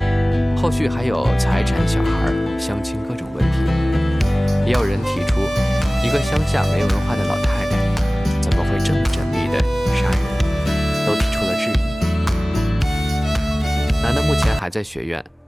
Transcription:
Already playing: fingered electric bass G1, steel-string acoustic guitar G3 B3 E4 G4
0.31 steel-string acoustic guitar B3 E4 G4
1.24 fingered electric bass B1, steel-string acoustic guitar G3 B3 E4 G4
1.50 steel-string acoustic guitar G3 B3 E4 G4
1.76 fingered electric bass A1, steel-string acoustic guitar E3 C4 E4 A4
2.04 steel-string acoustic guitar A2 E3 C4 E4 A4
2.46 steel-string acoustic guitar C4 E4 A4
3.40 fingered electric bass C2, steel-string acoustic guitar E3 C4 E4 A4
3.66 steel-string acoustic guitar E3 C4 E4 A4
3.92 fingered electric bass D2, steel-string acoustic guitar E3 C4 E4 A4
4.20 fingered electric bass G1, steel-string acoustic guitar G2 D3 G3 B3 D4 G4, kick, tambourine
4.48 tambourine
4.61 steel-string acoustic guitar G3 B3 D4 G4
4.74 kick, clap, tambourine
5.03 violin C5
5.19 violin D5
5.29 kick
5.55 fingered electric bass B1, steel-string acoustic guitar G3 B3 D4 G4, tambourine
5.82 steel-string acoustic guitar G3 B3 D4 G4, violin E5, kick, clap, tambourine
6.09 steel-string acoustic guitar G3 B3 D4 G4, tambourine
6.26 violin D5
6.35 fingered electric bass G1, steel-string acoustic guitar G2 D3 G3 B3 D4 G4, violin E5, kick, tambourine
6.63 tambourine
6.78 steel-string acoustic guitar G3 B3 D4 G4, violin D5
6.90 violin D5, kick, clap, tambourine
7.44 kick, tambourine
7.70 fingered electric bass A1, steel-string acoustic guitar G3 B3 D4 G4, tambourine
7.97 steel-string acoustic guitar G3 B3 D4 G4, kick, clap, tambourine
8.25 fingered electric bass D2, steel-string acoustic guitar G3 B3 D4 G4, tambourine
8.51 fingered electric bass G1, steel-string acoustic guitar G3 B3 E4 G4, kick, tambourine
8.80 tambourine
8.93 steel-string acoustic guitar B3 E4 G4
9.05 kick, clap, tambourine
9.33 violin A4, tambourine
9.48 violin B4
9.60 kick
9.85 fingered electric bass B1, steel-string acoustic guitar G3 B3 E4 G4, tambourine
10.12 steel-string acoustic guitar G3 B3 E4 G4, violin D5, kick, clap, tambourine
10.39 fingered electric bass D2, steel-string acoustic guitar F#3 A3 D4 E4, kick, tambourine
10.65 steel-string acoustic guitar D3 F#3 A3 D4 E4, violin E5, tambourine
10.94 tambourine
11.07 steel-string acoustic guitar A3 D4 E4
11.21 kick, clap, tambourine
11.48 tambourine
11.75 kick
12.00 fingered electric bass E2, steel-string acoustic guitar F#3 A3 D4 E4, tambourine
12.28 steel-string acoustic guitar F#3 A3 D4 E4, kick, clap, tambourine
12.53 fingered electric bass A1, steel-string acoustic guitar F#3 A3 D4 E4, tambourine
12.80 fingered electric bass D2, steel-string acoustic guitar D3 A3 D4 F#4, violin F#5, kick, tambourine
13.09 tambourine
13.24 violin E5
13.36 fingered electric bass D2, kick, clap, tambourine
13.61 steel-string acoustic guitar D3 A3 D4 F#4, violin F#5
13.76 steel-string acoustic guitar A3 D4 F#4
13.90 fingered electric bass D2, violin E5, kick, tambourine
14.15 steel-string acoustic guitar D3 A3 D4 F#4, tambourine
14.41 steel-string acoustic guitar D3 A3 D4 F#4, kick, clap, tambourine

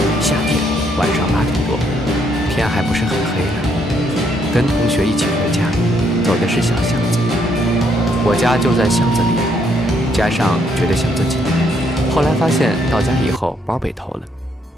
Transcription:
Already playing: distorted electric guitar D3 A3, lead electric guitar D5
0.00 fingered electric bass A2, distorted electric guitar D4
0.12 closed hi-hat
0.23 fingered electric bass D2, distorted electric guitar A3 D4, closed hi-hat
0.37 closed hi-hat
0.50 fingered electric bass D2, distorted electric guitar D3 A3 D4, closed hi-hat
0.76 fingered electric bass D2, distorted electric guitar A3 D4, closed hi-hat
1.02 fingered electric bass D2, distorted electric guitar D3 A3 D4, snare, closed hi-hat
1.16 closed hi-hat
1.28 fingered electric bass C2, distorted electric guitar A3 D4, kick, closed hi-hat
1.41 closed hi-hat
1.55 fingered electric bass D2, distorted electric guitar D3 A3 D4, kick, closed hi-hat
1.81 fingered electric bass C3, distorted electric guitar A3 D4, kick, closed hi-hat
2.07 fingered electric bass C2, distorted electric guitar D3 A3 D4, snare, closed hi-hat
2.33 fingered electric bass D2, distorted electric guitar A3 D4, lead electric guitar A5, closed hi-hat
2.46 kick
2.59 fingered electric bass D2, lead electric guitar F#5, kick, closed hi-hat
2.85 fingered electric bass D2, closed hi-hat
3.11 fingered electric bass F#2, distorted electric guitar D3 A3 D4, snare, closed hi-hat
3.37 fingered electric bass D2, distorted electric guitar A3 D4, snare, closed hi-hat
3.63 fingered electric bass D2, distorted electric guitar D3 A3 D4, lead electric guitar E5, kick, closed hi-hat
3.90 fingered electric bass C3, distorted electric guitar A3 D4, kick, closed hi-hat
4.16 fingered electric bass C2, distorted electric guitar D3 A3 D4, snare, closed hi-hat
4.42 fingered electric bass D2, distorted electric guitar A3 D4, closed hi-hat
4.55 kick
4.68 fingered electric bass D2, lead electric guitar D5, kick, closed hi-hat
4.94 fingered electric bass D2, closed hi-hat
5.20 fingered electric bass F#2, distorted electric guitar D3 A3 D4, snare, closed hi-hat
5.47 fingered electric bass A1, distorted electric guitar A3 D4, snare, closed hi-hat
5.73 fingered electric bass A#1, distorted electric guitar A#2 F3 A#3, kick, closed hi-hat
5.99 fingered electric bass G2, distorted electric guitar F3 A#3, kick, closed hi-hat
6.25 fingered electric bass G1, distorted electric guitar A#2 F3 A#3, snare, closed hi-hat
6.51 fingered electric bass A#1, distorted electric guitar F3 A#3, lead electric guitar F5, closed hi-hat
6.64 kick
6.77 fingered electric bass A#1, lead electric guitar D5, kick, closed hi-hat
7.03 fingered electric bass A#1, closed hi-hat
7.29 fingered electric bass D2, distorted electric guitar A#2 F3 A#3, snare, closed hi-hat
7.55 fingered electric bass A#1, distorted electric guitar F3 A#3, snare, closed hi-hat
7.81 fingered electric bass A#1, distorted electric guitar A#2 F3 A#3, lead electric guitar C5, kick, closed hi-hat
8.07 fingered electric bass G2, distorted electric guitar F3 A#3, kick, closed hi-hat
8.32 fingered electric bass G1, distorted electric guitar A#2 F3 A#3, snare, closed hi-hat
8.59 fingered electric bass A#1, distorted electric guitar F3 A#3, closed hi-hat
8.72 kick
8.85 fingered electric bass A#1, lead electric guitar A#4, kick, closed hi-hat
9.11 fingered electric bass A#1, closed hi-hat
9.37 fingered electric bass D2, distorted electric guitar A#2 F3 A#3, snare, closed hi-hat
9.62 fingered electric bass A#1, distorted electric guitar F3 A#3, snare, closed hi-hat
9.88 fingered electric bass C2, distorted electric guitar C3 G3 C4, kick, closed hi-hat
10.14 fingered electric bass A2, distorted electric guitar G3 C4, kick, closed hi-hat
10.40 fingered electric bass A1, distorted electric guitar C3 G3 C4, snare, closed hi-hat
10.67 fingered electric bass C2, distorted electric guitar G3 C4, lead electric guitar G5, closed hi-hat
10.80 kick
10.93 fingered electric bass C2, lead electric guitar E5, kick, closed hi-hat
11.19 fingered electric bass C2, closed hi-hat
11.44 fingered electric bass E2, distorted electric guitar C3 G3 C4, snare, closed hi-hat
11.70 fingered electric bass C2, distorted electric guitar G3 C4, snare, closed hi-hat
11.96 fingered electric bass C2, distorted electric guitar C3 G3 C4, kick, closed hi-hat
12.22 fingered electric bass A2, distorted electric guitar G3 C4, kick, closed hi-hat
12.48 fingered electric bass A1, distorted electric guitar C3 G3 C4, snare, closed hi-hat
12.74 fingered electric bass C2, distorted electric guitar G3 C4, lead electric guitar A5, closed hi-hat
12.88 kick
13.00 fingered electric bass C2, lead electric guitar G5, kick, closed hi-hat
13.27 fingered electric bass C2, closed hi-hat

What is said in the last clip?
夏天晚上八点多。天还不是很黑呢，跟同学一起回家，走的是小巷子。我家就在巷子里，加上觉得巷子近，后来发现到家以后包被偷了，